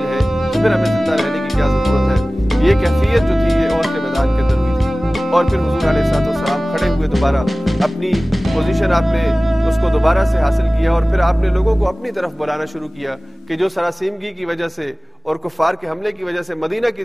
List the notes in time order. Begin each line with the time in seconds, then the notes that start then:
Already playing: G3 C4 D4 G4 B4
0.20 E1, kick, closed hi-hat
0.53 A1 G3 B3 C4 D4 E4, closed hi-hat
0.85 closed hi-hat
1.06 G1, closed hi-hat
1.18 cross-stick, closed hi-hat
1.22 D4
1.47 D4, closed hi-hat
1.53 G1 C4
1.85 C2 G3 C4 D4 F#4 B4, closed hi-hat
1.94 G4
2.16 kick, closed hi-hat
2.38 A1
2.50 G#1 F#3 A#3 C4 D4 D#4, cross-stick, closed hi-hat
2.71 kick
2.84 D2, closed hi-hat
3.04 kick
3.15 G1 F3 A3 C4 D4 E4, kick, closed hi-hat
3.50 closed hi-hat
3.70 A1, cross-stick, closed hi-hat
3.83 D4, cross-stick, closed hi-hat
4.15 A1 C4, closed hi-hat
4.48 B1 F3 A3 C4 D4 E4, kick, closed hi-hat
4.80 kick, closed hi-hat
5.02 A1
5.14 C4, cross-stick, closed hi-hat
5.48 D2, kick, closed hi-hat
5.80 G1 F3 A3 C4 D4 E4 G4, closed hi-hat
6.13 closed hi-hat
6.35 F1 D4
6.46 cross-stick, closed hi-hat
6.78 F1, closed hi-hat
6.82 D4
7.09 F3 B3
7.13 C2 A3 C4 D4 G4, snare
7.47 snare
7.66 A1, snare
7.80 snare
8.13 E1, snare
8.32 snare
8.39 G3 B3
8.45 A1 C4 E4, snare, floor tom, china
8.49 D4 E4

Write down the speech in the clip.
رہے، تو پھر ہمیں زندہ رہنے کی کیا ضرورت ہے؟ یہ کیفیت جو تھی، یہ عہد کے میدان کے اندر ہوئی تھی۔ اور پھر حضور علیہ سات والسلام کھڑے ہوئے دوبارہ اپنی پوزیشن آپ نے اس کو دوبارہ سے حاصل کیا اور پھر آپ نے لوگوں کو اپنی طرف بلانا شروع کیا کہ جو سراسیمگی کی وجہ سے اور کفار کے حملے کی وجہ سے مدینہ کی